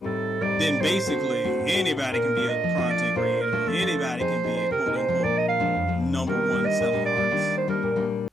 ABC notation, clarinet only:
X:1
M:4/4
L:1/16
Q:1/4=116
K:Bb
V:1 name="Clarinet"
A3 d3 c8 z2 | B3 e3 d2 c2 B2 A3 z | c3 c B2 c2 d e f4 z2 | B3 e3 d4 c B3 z2 |]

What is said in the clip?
then basically anybody can be a content creator and anybody can be a quote unquote number one selling artist.